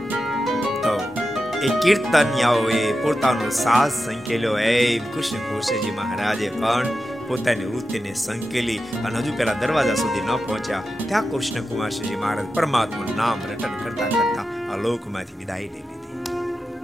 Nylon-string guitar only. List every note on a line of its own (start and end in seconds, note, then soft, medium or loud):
0.00 0.24 F#3 soft
0.00 0.24 A#3 soft
0.00 0.24 C#4 soft
0.13 0.47 C#3 medium
0.33 0.49 F#3 soft
0.33 0.49 A#3 soft
0.33 0.49 C#4 medium
0.50 0.62 F#3 soft
0.50 0.63 A#3 soft
0.50 0.63 C#4 medium
0.67 1.00 G#2 medium
0.84 0.99 G#3 soft
0.84 0.99 B3 soft
0.84 0.99 D#4 soft
1.00 1.28 G#3 soft
1.00 1.28 B3 soft
1.00 1.28 D#4 soft
1.17 1.51 D#3 medium
1.35 1.51 G#3 soft
1.35 1.52 B3 soft
1.35 1.52 D#4 medium
1.52 1.65 G#3 soft
1.52 1.66 B3 soft
1.52 1.66 D#4 medium
1.69 2.02 D#3 medium
1.86 2.02 A#3 soft
1.86 2.02 D#4 soft
1.86 2.02 F#4 medium
2.03 2.31 A#3 soft
2.03 2.31 D#4 soft
2.03 2.31 F#4 soft
2.19 2.53 A#2 medium
2.37 2.53 A#3 medium
2.37 2.53 D#4 soft
2.37 2.53 F#4 medium
2.54 2.67 A#3 medium
2.54 2.67 D#4 medium
2.54 2.68 F#4 medium
2.71 3.05 C#3 medium
2.89 3.04 B3 soft
2.89 3.05 C#4 soft
2.89 3.05 F4 medium
3.05 3.34 B3 soft
3.05 3.34 C#4 soft
3.05 3.34 F4 soft
3.21 3.56 G#2 medium
3.41 3.57 B3 soft
3.41 3.57 C#4 soft
3.41 3.57 F4 medium
3.58 3.71 B3 medium
3.58 3.72 C#4 medium
3.58 3.72 F4 medium
3.75 4.09 F#2 medium
3.94 4.08 F#3 soft
3.94 4.09 G#3 soft
3.94 4.09 A#3 soft
4.10 4.38 F#3 soft
4.10 4.38 G#3 soft
4.10 4.39 A#3 soft
4.28 4.62 C#3 medium
4.45 4.61 F#3 soft
4.45 4.61 G#3 soft
4.45 4.61 A#3 medium
4.62 4.75 F#3 soft
4.62 4.75 G#3 soft
4.62 4.76 A#3 medium
4.78 5.13 C#3 medium
4.96 5.12 G#3 soft
4.96 5.12 C#4 soft
4.96 5.13 F4 soft
5.13 5.42 G#3 soft
5.13 5.42 C#4 soft
5.13 5.42 F4 soft
5.30 5.65 G#2 medium
5.48 5.64 G#3 soft
5.48 5.64 C#4 soft
5.48 5.65 F4 soft
5.65 5.79 G#3 soft
5.65 5.79 C#4 soft
5.65 5.79 F4 soft
5.83 6.17 F#2 medium
6.00 6.15 F#3 soft
6.00 6.16 G#3 soft
6.00 6.15 A#3 medium
6.16 6.45 F#3 soft
6.16 6.45 G#3 soft
6.16 6.45 A#3 soft
6.33 6.68 C#3 medium
6.52 6.67 F#3 soft
6.52 6.67 G#3 soft
6.52 6.66 A#3 medium
6.68 6.82 F#3 medium
6.68 6.82 G#3 soft
6.68 6.82 A#3 medium
6.83 7.19 D#3 medium
7.03 7.18 C#4 soft
7.03 7.20 D#4 soft
7.03 7.19 F#4 soft
7.20 7.48 C#4 soft
7.20 7.49 D#4 soft
7.20 7.49 F#4 soft
7.37 7.71 A#2 medium
7.55 7.71 C#4 soft
7.55 7.71 D#4 soft
7.55 7.72 F#4 medium
7.73 7.86 C#4 soft
7.73 7.86 D#4 soft
7.73 7.86 F#4 medium
7.90 8.24 G#2 medium
8.07 8.23 G#3 soft
8.07 8.23 A#3 soft
8.07 8.24 C4 soft
8.24 8.53 G#3 soft
8.24 8.53 A#3 soft
8.24 8.53 C4 soft
8.41 8.75 D#3 medium
8.59 8.74 G#3 soft
8.59 8.74 A#3 soft
8.59 8.76 C4 soft
8.75 8.89 G#3 soft
8.75 8.89 A#3 soft
8.75 8.90 C4 soft
8.93 9.28 A#2 medium
9.13 9.27 G#3 soft
9.13 9.28 A#3 soft
9.13 9.29 C#4 soft
9.29 9.57 G#3 soft
9.29 9.57 A#3 soft
9.29 9.57 C#4 soft
9.45 9.79 F2 medium
9.63 9.79 G#3 soft
9.63 9.80 A#3 soft
9.63 9.79 C#4 soft
9.80 9.93 G#3 soft
9.80 9.94 A#3 soft
9.80 9.93 C#4 medium
9.95 10.30 C#3 medium
10.14 10.30 G#3 soft
10.14 10.30 C#4 soft
10.14 10.30 F4 soft
10.31 10.59 G#3 soft
10.31 10.59 C#4 soft
10.31 10.59 F4 soft
10.48 10.82 G#2 medium
10.66 10.82 G#3 soft
10.66 10.82 C#4 soft
10.66 10.83 F4 medium
10.83 10.96 G#3 soft
10.83 10.96 C#4 soft
10.83 10.97 F4 medium
11.00 11.34 D#3 medium
11.18 11.33 C#4 soft
11.18 11.33 D#4 soft
11.18 11.33 G4 medium
11.34 11.62 C#4 soft
11.34 11.63 D#4 soft
11.34 11.62 G4 soft
11.52 11.86 A#2 medium
11.70 11.86 C#4 soft
11.70 11.86 D#4 soft
11.70 11.86 G4 medium
11.87 12.00 C#4 soft
11.87 12.00 D#4 soft
11.87 12.00 G4 medium
12.04 12.38 G#2 medium
12.21 12.37 C#4 soft
12.21 12.38 F4 soft
12.21 12.38 G#4 medium
12.38 12.52 C#4 soft
12.38 12.52 F4 soft
12.38 12.52 G#4 soft
12.56 12.90 G#2 medium
12.74 12.90 G#3 soft
12.74 12.90 C4 soft
12.74 12.90 D#4 soft
12.91 13.04 G#3 soft
12.91 13.04 C4 soft
12.91 13.04 D#4 soft
13.07 13.42 C#3 medium
13.26 13.41 G#3 soft
13.26 13.41 C#4 soft
13.26 13.41 F4 soft
13.42 13.71 G#3 soft
13.42 13.70 C#4 soft
13.42 13.71 F4 soft
13.60 13.94 G#2 medium
13.79 13.95 G#3 soft
13.79 13.95 C#4 soft
13.79 13.95 F4 soft
13.96 14.09 G#3 soft
13.96 14.09 C#4 soft
13.96 14.09 F4 medium
14.13 14.38 F#2 medium
14.29 14.38 F#3 soft
14.29 14.38 A#3 soft
14.29 14.38 C#4 soft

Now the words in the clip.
તો એ કીર્તનિયાઓએ પોતાનો સાજ સંકેલ્યો. એમ કૃષ્ણ કુરશજી મહારાજે પણ પોતાની વૃત્તિને સંકેલી અને હજુ પેલા દરવાજા સુધી ન પહોંચ્યા, ત્યાં કૃષ્ણ કુમારસિંહજી મહારાજ પરમાત્માનું નામ રટન કરતા કરતા આ લોકમાંથી વિદાય લઈ લીધી.